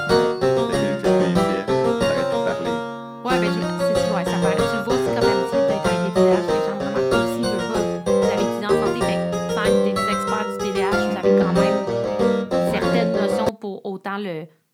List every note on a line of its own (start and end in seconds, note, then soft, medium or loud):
0.09 0.29 D#3 medium
0.09 0.29 A#3 medium
0.09 0.71 F#4 medium
0.09 0.70 F#5 medium
0.42 0.61 C3 medium
0.42 0.57 C4 medium
0.57 0.72 A#3 medium
0.72 0.92 C#3 medium
0.72 0.92 G#3 medium
0.72 1.34 F4 medium
0.72 0.92 A#5 medium
1.04 1.24 D#3 medium
1.04 1.20 F#3 medium
1.04 1.24 G#5 medium
1.20 1.35 F3 medium
1.36 1.56 E3 medium
1.36 1.56 G3 medium
1.36 1.98 E4 medium
1.36 1.98 G5 medium
1.68 1.88 C3 medium
1.68 1.84 A3 medium
1.84 2.00 A#3 medium
2.01 3.26 C#3 medium
2.01 2.16 C#4 medium
2.01 3.26 F4 medium
2.01 3.26 A#5 medium
2.17 2.32 C4 medium
2.32 2.48 A#3 medium
2.48 2.64 G#3 medium
2.65 3.28 A#3 medium
3.30 3.93 F3 medium
3.30 3.46 C4 medium
3.30 3.93 F4 medium
3.30 3.93 F5 medium
3.45 3.61 C#4 medium
3.62 3.78 D#4 medium
3.79 3.94 C#4 medium
3.95 4.15 F3 medium
3.95 4.57 C#4 medium
3.95 4.15 G#4 medium
3.95 4.57 C#5 medium
4.26 4.42 F3 medium
4.26 4.42 A#4 medium
4.42 4.58 D#3 medium
4.42 4.58 C5 medium
4.59 4.78 C#3 medium
4.59 4.78 A#3 medium
4.59 4.78 C#5 medium
4.59 5.20 F5 medium
4.90 5.05 C3 medium
4.90 5.09 C4 medium
4.90 5.10 G#4 medium
5.06 5.21 A#2 medium
5.21 5.41 C3 medium
5.21 5.83 A#3 medium
5.21 5.83 A#4 medium
5.21 5.83 F#5 medium
5.53 5.68 C#3 medium
5.69 5.84 D#3 medium
5.85 6.04 F3 medium
5.85 6.46 A3 medium
5.85 7.07 C5 medium
5.85 6.04 F5 medium
6.16 6.31 F#3 medium
6.16 7.08 D#5 medium
6.32 6.47 F3 medium
6.48 6.68 D#3 medium
6.48 7.09 C4 medium
6.80 6.95 C#3 medium
6.96 7.11 C3 medium
7.11 7.72 A#2 medium
7.11 7.72 A#3 medium
7.11 7.31 C#5 medium
7.11 7.31 F5 medium
7.43 7.58 C5 medium
7.43 7.63 F#5 medium
7.59 7.74 A#4 medium
7.74 7.94 F2 medium
7.74 7.94 G#4 medium
7.74 8.97 G#5 medium
8.06 8.21 G2 medium
8.06 8.21 C5 medium
8.22 8.37 G#2 medium
8.22 8.37 A#4 medium
8.38 8.57 A#2 medium
8.38 8.57 G#4 loud
8.69 8.89 D#2 medium
8.69 8.84 G4 medium
8.86 9.01 F4 medium
9.01 9.63 F2 medium
9.01 9.21 G4 loud
9.01 9.63 A#5 medium
9.33 9.48 G#4 medium
9.49 9.64 A#4 medium
9.65 10.88 G2 medium
9.65 9.85 C5 loud
9.65 9.84 G5 medium
9.96 10.12 C#5 loud
9.96 10.89 E5 medium
10.12 10.27 C5 medium
10.27 10.47 A#4 loud
10.60 10.75 G#4 medium
10.75 10.91 G4 medium
10.92 11.12 G#2 medium
10.92 11.54 F4 medium
10.92 11.54 F5 medium
11.24 11.39 G2 medium
11.40 11.55 F2 medium
11.56 11.76 C3 medium
11.56 12.18 G3 medium
11.56 12.79 D#4 medium
11.56 13.43 D#5 medium
11.88 12.03 A#2 medium
12.04 12.19 G#2 medium
12.19 12.39 G2 medium
12.19 12.39 A#3 medium
12.51 12.67 F2 medium
12.51 12.71 C4 medium
12.68 12.83 D#2 medium
12.82 13.02 F2 medium
12.82 13.44 C#4 medium
12.82 13.44 F4 medium
13.14 13.30 G2 medium
13.30 13.46 G#2 medium